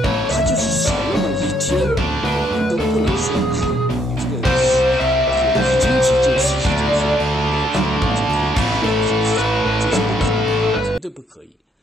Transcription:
0.03 0.23 A1 medium
0.03 0.30 A2 medium
0.03 0.30 E3 medium
0.03 0.30 A3 loud
0.03 0.30 C#5 loud
0.03 kick loud
0.03 open hi-hat medium
0.30 0.49 C#2 medium
0.30 0.56 A2 medium
0.30 0.57 E3 medium
0.30 0.57 E5 medium
0.30 open hi-hat soft
0.46 kick medium
0.57 0.76 F#1 medium
0.57 0.84 A2 medium
0.57 0.84 E3 medium
0.57 0.86 C#5 loud
0.57 open hi-hat medium
0.86 1.06 G1 medium
0.86 1.13 G2 medium
0.86 1.13 D3 medium
0.86 1.13 G3 loud
0.86 1.14 D5 medium
0.86 kick medium
0.86 open hi-hat soft
1.13 1.50 G1 medium
1.13 1.39 G2 medium
1.13 1.39 D3 medium
1.13 1.93 C#5 medium
1.13 snare loud
1.13 open hi-hat medium
1.42 1.67 G2 medium
1.42 1.67 D3 medium
1.42 open hi-hat soft
1.69 1.97 C#2 medium
1.69 1.94 G2 medium
1.69 1.94 D3 medium
1.69 open hi-hat medium
1.97 2.16 D2 medium
1.97 2.23 D3 medium
1.97 2.24 A3 medium
1.97 2.24 D4 medium
1.97 kick loud
1.97 snare soft
1.97 open hi-hat soft
2.23 2.42 D2 medium
2.23 2.51 D3 medium
2.23 2.51 A3 medium
2.23 2.51 D4 medium
2.23 2.78 B4 loud
2.23 open hi-hat medium
2.51 2.70 F#2 medium
2.51 2.77 D3 medium
2.51 2.77 A3 medium
2.51 open hi-hat soft
2.78 3.09 D#2 medium
2.78 3.05 D3 medium
2.78 3.05 A3 medium
2.78 3.06 A4 medium
2.78 open hi-hat medium
3.07 3.26 E1 medium
3.07 3.33 E2 medium
3.07 3.33 B2 medium
3.07 3.34 E3 medium
3.07 3.86 G#4 medium
3.07 kick medium
3.07 open hi-hat soft
3.34 3.71 E1 medium
3.34 3.59 E2 medium
3.34 3.60 B2 medium
3.34 snare loud
3.34 open hi-hat medium
3.62 3.87 E2 medium
3.62 3.87 B2 medium
3.62 kick medium
3.62 open hi-hat soft
3.89 4.26 B1 medium
3.89 4.14 E2 medium
3.89 4.14 B2 medium
3.89 open hi-hat medium
4.17 4.42 E2 medium
4.17 4.42 B2 medium
4.17 snare soft
4.17 open hi-hat soft
4.43 4.67 C2 loud
4.43 6.62 C3 medium
4.43 6.63 G3 loud
4.43 5.01 C5 loud
4.43 kick loud
4.43 crash loud
4.43 crash medium
4.47 6.64 C4 loud
4.73 4.94 C2 medium
4.99 5.22 C2 medium
4.99 5.27 E5 loud
4.99 crash medium
5.27 5.48 C2 medium
5.27 5.56 E5 loud
5.55 5.76 C2 medium
5.55 5.82 C5 medium
5.55 snare loud
5.55 crash medium
5.82 6.04 C2 medium
5.82 6.39 C5 medium
5.82 kick medium
6.09 6.31 C2 medium
6.09 crash medium
6.36 6.58 C#2 medium
6.36 7.15 D5 medium
6.63 6.86 D2 medium
6.63 8.54 D3 loud
6.63 8.55 A3 loud
6.63 8.56 D4 loud
6.63 kick loud
6.63 crash medium
6.92 7.13 D2 medium
7.20 7.62 D2 medium
7.20 crash medium
7.74 7.96 D2 medium
7.74 snare loud
7.74 crash medium
8.01 8.23 A1 medium
8.01 kick medium
8.29 8.50 D2 medium
8.29 crash medium
8.55 8.78 A1 medium
8.55 10.73 A2 loud
8.55 10.74 E3 loud
8.55 10.75 A3 loud
8.55 kick loud
8.55 crash loud
8.83 9.05 A1 medium
8.83 9.37 A4 loud
8.83 crash medium
9.10 9.32 A1 medium
9.37 9.59 A1 medium
9.37 9.65 B4 loud
9.37 crash medium
9.65 9.87 A1 medium
9.65 9.92 B4 loud
9.92 10.14 A1 loud
9.92 10.00 A4 medium
9.92 snare loud
9.92 crash medium
10.20 10.42 A1 medium
10.20 10.74 A4 medium
10.20 kick medium
10.47 10.69 A1 medium
10.47 crash medium
10.75 10.98 G1 medium
10.75 10.98 B4 medium

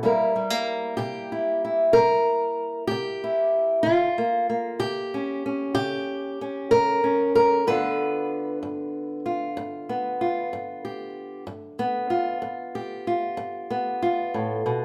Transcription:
0.03 0.60 C3 medium
0.03 0.36 G3 soft
0.03 0.35 A#3 soft
0.03 1.32 E4 soft
0.03 0.96 A#4 soft
0.36 0.50 G3 soft
0.50 3.85 A#3 soft
0.97 1.56 C3 medium
0.97 1.93 G4 medium
1.32 1.64 E4 soft
1.65 3.22 E4 soft
1.93 2.53 C3 medium
1.93 2.87 A#4 medium
2.87 3.48 C3 medium
2.87 3.84 G4 medium
3.24 3.82 E4 soft
3.83 4.43 C#3 medium
3.83 4.79 F4 medium
4.18 4.48 A#3 soft
4.49 7.63 A#3 soft
4.79 5.37 C#3 medium
4.79 5.73 G4 medium
5.14 5.44 C#4 soft
5.46 6.40 C#4 soft
5.75 6.32 C#3 medium
5.75 6.70 G4 loud
6.41 7.03 C#4 soft
6.71 7.29 C#3 medium
6.71 7.34 A#4 medium
7.04 7.63 C#4 soft
7.35 7.67 A#4 medium
7.67 8.24 G2 medium
7.67 14.84 D3 soft
7.67 9.88 B3 soft
7.67 9.25 F4 soft
7.67 10.84 B4 loud
8.63 9.19 G2 medium
9.26 10.20 F4 soft
9.57 10.14 G2 medium
9.89 11.43 B3 soft
10.21 11.43 F4 medium
10.53 11.09 G2 medium
10.85 11.44 G4 soft
11.47 12.04 G2 medium
11.79 13.69 B3 medium
12.10 13.05 F4 medium
12.42 12.99 G2 medium
12.75 14.84 G4 medium
13.07 14.01 F4 medium
13.37 13.94 G2 medium
13.70 14.84 B3 medium
14.02 14.84 F4 medium
14.34 14.65 A2 medium
14.66 14.84 B2 medium

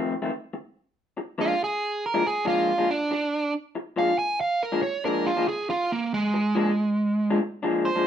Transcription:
0.00 0.14 F2 medium
0.00 0.14 D#3 medium
0.00 0.13 A3 medium
0.00 0.13 C4 loud
0.22 0.30 F2 medium
0.22 0.31 D#3 medium
0.22 0.31 A3 medium
0.22 0.31 C4 medium
0.32 muted clean electric guitar stroke soft
0.53 muted clean electric guitar stroke soft
1.17 muted clean electric guitar stroke soft
1.38 1.52 A#2 medium
1.38 1.53 F3 medium
1.38 1.53 G#3 medium
1.38 1.53 D4 loud
1.38 1.61 F4 medium
1.64 2.04 G#4 medium
2.06 2.26 A#4 medium
2.14 2.23 A#2 medium
2.14 2.23 F3 medium
2.14 2.24 G#3 medium
2.14 2.23 D4 medium
2.24 2.47 G#4 medium
2.24 muted clean electric guitar stroke soft
2.45 2.71 A#2 medium
2.45 2.71 F3 medium
2.45 2.71 G#3 medium
2.45 2.71 D4 medium
2.45 2.89 F4 medium
2.78 2.88 A#2 medium
2.78 2.88 F3 medium
2.78 2.89 G#3 medium
2.78 2.89 D4 medium
2.90 3.53 D4 medium
2.90 muted clean electric guitar stroke soft
3.11 muted clean electric guitar stroke soft
3.75 muted clean electric guitar stroke medium
3.96 4.11 A#2 medium
3.96 4.11 F3 medium
3.96 4.11 G#3 medium
3.96 4.11 D4 medium
3.96 4.18 F5 medium
4.19 4.39 G#5 medium
4.41 4.61 F5 medium
4.63 4.82 A#4 medium
4.72 4.82 A#2 medium
4.72 4.82 F3 medium
4.72 4.83 G#3 medium
4.72 4.83 D4 medium
4.82 5.04 C#5 medium
4.82 muted clean electric guitar stroke soft
5.05 5.30 A#2 medium
5.05 5.30 F3 medium
5.05 5.30 G#3 medium
5.05 5.30 D4 loud
5.05 5.26 A#4 medium
5.26 5.47 F4 medium
5.36 5.46 A#2 medium
5.36 5.47 F3 medium
5.36 5.47 G#3 medium
5.36 5.47 D4 medium
5.48 5.69 G#4 medium
5.48 muted clean electric guitar stroke soft
5.69 5.90 F4 medium
5.69 muted clean electric guitar stroke soft
5.92 6.12 A#3 medium
6.14 7.38 G#3 medium
6.34 muted clean electric guitar stroke soft
6.55 6.69 A#2 medium
6.55 6.69 F3 medium
6.55 6.70 G#3 loud
6.55 6.70 D4 loud
7.30 7.39 A#2 medium
7.30 7.40 F3 medium
7.30 7.40 G#3 medium
7.30 7.40 D4 medium
7.41 muted clean electric guitar stroke soft
7.63 7.89 A#2 medium
7.63 7.88 F3 medium
7.63 7.88 G#3 medium
7.63 7.88 D4 medium
7.85 8.06 C5 medium
7.95 8.05 A#2 medium
7.95 8.04 F3 medium
7.95 8.05 G#3 medium
7.95 8.05 D4 medium

